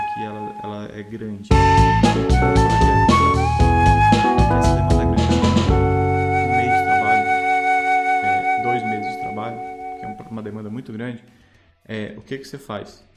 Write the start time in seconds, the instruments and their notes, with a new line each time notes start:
Already playing: flute G#5
1.50 fingered electric bass F#1, tine electric piano C#4 F#4 A4, flute A5, kick, crash
1.77 fingered electric bass A1, kick, closed hi-hat
2.03 flute G#5, snare, closed hi-hat
2.16 tine electric piano C#4 F#4 A4
2.29 fingered electric bass B1, flute F#5, kick, closed hi-hat
2.42 tine electric piano C#4 F#4 A4
2.55 fingered electric bass A1, flute A5, kick, closed hi-hat
2.69 snare, closed hi-hat
2.80 tine electric piano C#4 F#4 G#4, kick, closed hi-hat
2.94 fingered electric bass G#1
3.08 fingered electric bass E1, flute C#6, snare, closed hi-hat
3.20 tine electric piano C#4 F#4 A4, snare
3.34 fingered electric bass D#1, flute G#5, open hi-hat
3.59 fingered electric bass E1, tine electric piano B3 E4 G#4, kick, closed hi-hat
3.86 fingered electric bass G#1, kick, closed hi-hat
4.12 snare, closed hi-hat
4.24 tine electric piano B3 E4 F#4
4.37 fingered electric bass A1, tine electric piano D5, kick, closed hi-hat
4.50 fingered electric bass G#1, tine electric piano B3 E4 B4
4.63 fingered electric bass F#1, tine electric piano E5, kick, closed hi-hat
4.90 tine electric piano B3 E4 G#4, kick, closed hi-hat
5.03 fingered electric bass E1
5.16 fingered electric bass E1, tine electric piano G#5, snare
5.29 tine electric piano B3 E4 B4, snare
5.42 fingered electric bass F1, tine electric piano B5, snare
5.56 snare
5.66 fingered electric bass F#1, tine electric piano C#4 F#4, flute F#5, kick
5.70 tine electric piano A4